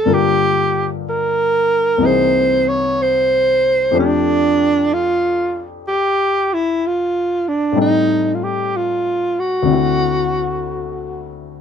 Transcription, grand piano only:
X:1
M:4/4
L:1/8
Q:"Swing" 1/4=62
K:F
V:1 name="Grand piano"
[G,,D,B,FB]4 [C,,C,E,B,^D^G]4 | [F,,F,A,DG]8 | [A,,G,C_EA]4 [D,,D,C=E^F]4 |]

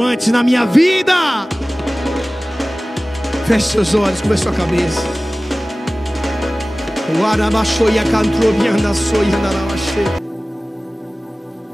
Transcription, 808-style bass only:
X:1
M:4/4
L:1/8
Q:1/4=165
K:C#m
V:1 name="808-style bass" clef=bass
z8 | C,,6- C,, z | C,,6- C,, E,, | C,,6- C,, z |
C,,4- C,, G,,, z2 | C,,6- C,, z | C,,6- C,, E,, |]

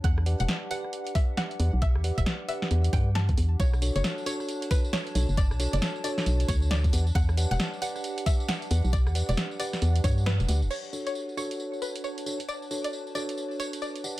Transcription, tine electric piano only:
X:1
M:4/4
L:1/8
Q:"Swing 16ths" 1/4=135
K:Bm
V:1 name="Tine electric piano"
z [GBdf]2 [GBdf]4 [GBdf] | z [GBdf]2 [GBdf]2 [GBdf] z2 | z [DFAc]2 [DFAc]4 [DFAc] | z [DFAc]2 [DFAc]4 [GBdf] |
z [GBdf]2 [GBdf]4 [GBdf] | z [GBdf]2 [GBdf]4 [GBdf] | z [DFAc]2 [DFAc]4 [DFAc] | z [DFAc]2 [DFAc]4 [GBdf] |]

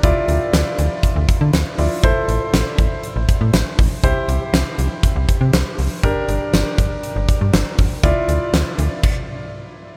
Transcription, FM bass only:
X:1
M:4/4
L:1/16
Q:1/4=120
K:Dm
V:1 name="FM bass" clef=bass
D,, z D,, z D,, z D,, z2 D,, z D, D,, z D,, z | A,,, z A,,, z A,,, z A,,, z2 A,,, z A,, A,,, z A,,, z | C,, z C,, z C,, z C,, z2 C,, z C, C,, z C,, z | G,,, z G,,, z G,,, z G,,, z2 G,,, z G,, G,,, z G,,, z |
D,, z D,, z D,, z D,, z8 z |]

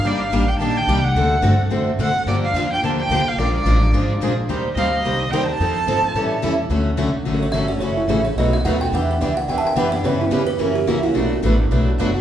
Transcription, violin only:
X:1
M:4/4
L:1/16
Q:"Swing" 1/4=216
K:Eblyd
V:1 name="Violin"
d2 f4 g2 a2 g4 _g2- | _g6 z6 ^f4 | d2 f4 g2 a2 g4 f2 | d2 d8 z6 |
z3 z/2 e/2 f2 e6 g2 a2- | a12- a2 z2 | [K:D] z16 | z16 |
z16 | z16 | z16 |]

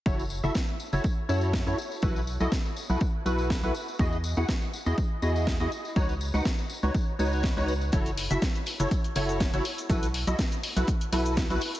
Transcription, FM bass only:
X:1
M:4/4
L:1/16
Q:"Swing 16ths" 1/4=122
K:F#dor
V:1 name="FM bass" clef=bass
F,,,3 F,,, z3 F,,, z2 F,,3 F,, z2 | B,,,3 B,,, z3 B,,, z2 B,,,3 B,,, z2 | E,,3 E,, z3 E,, z2 E,,3 E,, z2 | C,,3 C,, z3 C,, z2 C,,3 C,,3 |
F,,,3 F,,, z3 F,,, z2 F,,,3 F,,, z2 | B,,,3 B,,, z3 B,,, z2 B,,,3 B,,, z2 |]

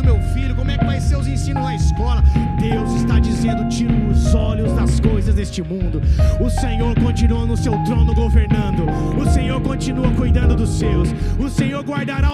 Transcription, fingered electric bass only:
X:1
M:4/4
L:1/16
Q:"Swing 16ths" 1/4=78
K:Fm
V:1 name="Fingered electric bass" clef=bass
F,,,4 F,,,3 A,,,3 C,,2 F,,,4- | F,,,4 F,,,3 A,,, C,,2 F,,, z3 A,,,2 | F,,,4 F,,,3 A,,,3 C,,2 F,,,4- | F,,,4 F,,,3 A,,, C,, z F,,, z4 z |]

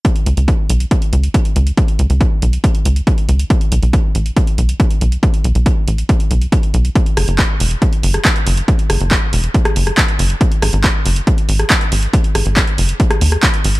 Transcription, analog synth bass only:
X:1
M:4/4
L:1/16
Q:1/4=139
K:G#phr
V:1 name="Analog synth bass" clef=bass
z2 C,, C,, z2 B,,, z3 C,, z3 C,, z | z2 C,, C,, z2 B,,, z3 C,, z3 C,, z | z2 B,,, B,,, z2 A,,, z3 B,,, z3 B,,, z | z2 B,,, B,,, z2 A,,, z3 B,,, z3 B,,, z |
z2 F,,, F,,, z2 E,,, z3 F,,, z3 F,,, z | z2 F,,, F,,, z2 E,,, z3 F,,, z3 F,,, z | z2 G,,, G,,, z2 F,,, z3 G,,, z3 G,,, z | z2 G,,, G,,, z2 F,,, z3 D,, z3 G,,, z |]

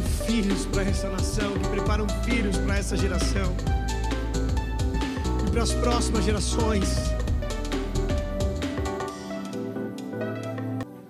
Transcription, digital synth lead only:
X:1
M:4/4
L:1/16
Q:"Swing 16ths" 1/4=133
K:Ador
V:1 name="Digital synth lead"
z d A z4 d6 z3 | z2 e e z6 e e e z3 | g2 a a z4 a z2 a3 z2 | z2 ^d d z6 d d d d d z |
z d A z4 d6 z3 | z2 e e z6 e e e z3 |]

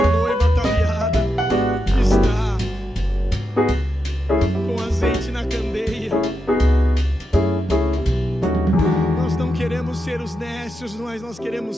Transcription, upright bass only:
X:1
M:4/4
L:1/8
Q:"Swing" 1/4=165
K:E
V:1 name="Upright bass" clef=bass
E,, z (3D,, B,,, G,,, E,,2 B,,,2 | G,,,2 F,,,2 A,,,2 =G,,,2 | F,,,2 G,,2 C,,4 | F,,2- (3F,, E,, C,, B,,,3 z |
F,,,4 C,,3 z | F,,2 C,,2 B,,,2 D,,2 | E,,8- | E,,8 |]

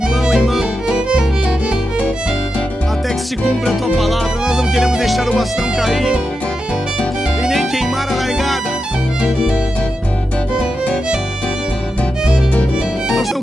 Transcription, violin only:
X:1
M:4/4
L:1/8
Q:"Swing" 1/4=216
K:Gmix
V:1 name="Violin"
g e c G A _B =B c | ^A G ^F =A G ^A ^c e | f2 z6 | c E G c2 z b _a |
a g ^f e f A c e | f e d c B D F A | B d z g f ^f g a | b d f a b3 a |
g f e d e3 z | z3 c B c ^c e | d6 z _e | e G _B d e g _b _a |]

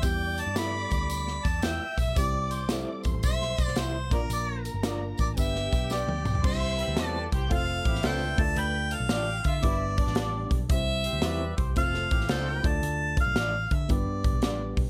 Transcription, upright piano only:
X:1
M:4/4
L:1/8
Q:"Swing" 1/4=113
K:C
V:1 name="Upright piano"
[G,B,EG] z [F,G,B,EA]3 z3 | [G,CEG] z [G,CEA]3 z2 [_B,DF_B]- | [_B,DF_B] z [B,DFB]2 [=B,DG=B]3 z | [G,CDEGc]3 z [A,CFAc]2 [A,CFAB] [A,DFAd]- |
[A,DFAd]2 z2 [G,B,DGB]2 [G,B,DGd] z | [G,CEGc]3 z [A,CFAc]2 [A,CFAc] [A,DFAd]- | [A,DFAd]2 z2 [G,B,DGB]2 [G,B,DGB] z |]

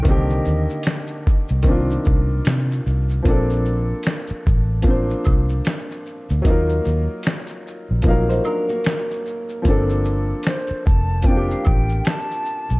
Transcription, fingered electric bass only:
X:1
M:4/4
L:1/16
Q:"Swing 16ths" 1/4=75
K:Bb
V:1 name="Fingered electric bass" clef=bass
C,,2 E,, z4 C,,3 C,,2 C,2 C,,2 | B,,,4 z2 A,,,4 C,,2 z3 D,, | E,,2 E,, z4 B,,, B,,,2 z6 | G,,,4 z2 F,,,4 A,,,2 z3 _C,, |]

